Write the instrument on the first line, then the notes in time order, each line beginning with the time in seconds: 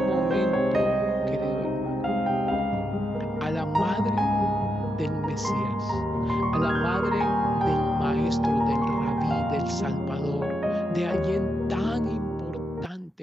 grand piano
Already playing: C2 C3 G#3 C4 D#4 C5 C#5 D#5
0.12 C4
0.31 G#3 C5
0.53 C3 C#5
0.75 C2 D#5
1.00 G#3
1.22 C3
1.42 C4
1.64 D#4
1.86 C4
2.04 G#3 F5
2.26 C3 G5
2.48 C#2 F5
2.73 G#2
2.93 G#3
3.15 A#3
3.36 A#4
3.58 A#3
3.75 G#3 A#5
3.99 G#2
4.18 C#2 G#5
4.41 G#3
4.62 G#2
4.83 A#3
5.04 A#4
5.24 A#3 A#5
5.45 G#3 C6
5.69 G#2
5.89 D#2 A#5
6.15 A#2
6.30 C6
6.37 G3
6.43 C#6
6.53 D#6
6.59 A#3 F6
6.69 G#6
6.75 G6
6.81 A#4 F6
6.88 D#6
6.94 C#6
7.01 A#3 C6
7.11 A#5
7.20 G3 G#5
7.43 A#2
7.61 D#2 G5
7.83 G3
8.04 A#2
8.26 A#3
8.44 A#4 G#5
8.60 A#5
8.68 A#3 C6
8.82 C#6
8.90 G3 C6
8.97 A#5
9.07 A#2 G#5
9.17 G5
9.27 F2 F5
9.56 F3
9.79 G#3
10.00 C#4
10.22 G#4
10.42 C#4 C#5
10.63 G#3 D#5
10.90 F3
11.11 D#2 C#5
11.36 A#2
11.59 A#3
11.83 D#4
12.06 G4
12.31 D#4
12.55 A#3
12.77 A#2 A#4